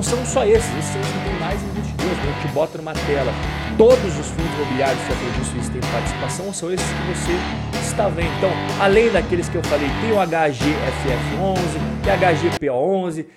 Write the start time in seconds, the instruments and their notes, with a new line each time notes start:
0.06 picked electric bass D1, distorted electric guitar D2 A2, snare, open hi-hat
0.31 picked electric bass D1, distorted electric guitar D2 A2
0.54 picked electric bass G1, distorted electric guitar G2 D3 G3, kick, open hi-hat
1.03 snare, open hi-hat
1.27 picked electric bass G#1, distorted electric guitar G#2 D#3 G#3, kick
1.39 snare
1.50 picked electric bass D1, distorted electric guitar D2 A2, kick, open hi-hat
1.75 picked electric bass D1, distorted electric guitar D2 A2
1.98 picked electric bass D1, distorted electric guitar D2 A2 D3, snare, open hi-hat
2.23 picked electric bass G1, distorted electric guitar G2 D3 G3, kick
2.48 open hi-hat
2.94 picked electric bass D1, distorted electric guitar D2 A2 D3, snare, open hi-hat
3.20 snare
3.31 snare
3.43 picked electric bass D1, distorted electric guitar D2 A2 D3, kick, open hi-hat
3.67 picked electric bass D1, distorted electric guitar D2 A2
3.90 picked electric bass D1, distorted electric guitar D2 A2, snare, open hi-hat
4.14 picked electric bass D1, distorted electric guitar D2 A2
4.38 picked electric bass G1, distorted electric guitar G2 D3 G3, kick, open hi-hat
4.86 snare, open hi-hat
5.10 picked electric bass G#1, distorted electric guitar G#2 D#3 G#3, kick, snare, crash
5.34 picked electric bass D1, distorted electric guitar D2 A2, kick
5.58 picked electric bass D1, distorted electric guitar D2 A2
5.82 picked electric bass D1, distorted electric guitar D2 A2 D3, snare, open hi-hat
6.05 picked electric bass G1, distorted electric guitar G2 D3 G3, kick
6.30 open hi-hat
6.77 picked electric bass D1, distorted electric guitar D2 A2 D3, snare, open hi-hat
7.24 picked electric bass D1, distorted electric guitar D2 A2 D3, kick, crash
7.48 picked electric bass D1, distorted electric guitar D2 A2
7.72 picked electric bass D1, distorted electric guitar D2 A2, snare, open hi-hat
7.96 picked electric bass D1, distorted electric guitar D2 A2
8.21 picked electric bass G1, distorted electric guitar G2 D3 G3, kick, open hi-hat
8.69 snare, open hi-hat
8.92 picked electric bass G#1, distorted electric guitar G#2 D#3 G#3, kick, snare, crash
9.17 picked electric bass D1, distorted electric guitar D2 A2, kick
9.41 picked electric bass D1, distorted electric guitar D2 A2
9.63 picked electric bass D1, distorted electric guitar D2 A2 D3, snare, open hi-hat
9.88 picked electric bass G1, distorted electric guitar G2 D3 G3, kick
10.12 open hi-hat
10.59 picked electric bass D1, distorted electric guitar D2 A2 D3, snare, open hi-hat
10.85 snare
10.97 snare
11.07 picked electric bass D1, distorted electric guitar D2 A2 D3, kick, open hi-hat
11.32 picked electric bass D1, distorted electric guitar D2 A2
11.56 picked electric bass D1, distorted electric guitar D2 A2, snare, open hi-hat
11.79 picked electric bass D1, distorted electric guitar D2 A2
12.04 picked electric bass G1, distorted electric guitar G2 D3 G3, kick, open hi-hat
12.52 snare, open hi-hat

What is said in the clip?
são só esses, esses são os que têm mais investidores. Quando a gente bota numa tela todos os fundos imobiliários que acredito isso têm participação são esses que você está vendo. Então, além daqueles que eu falei, tem o HGFF11, tem HGPO11,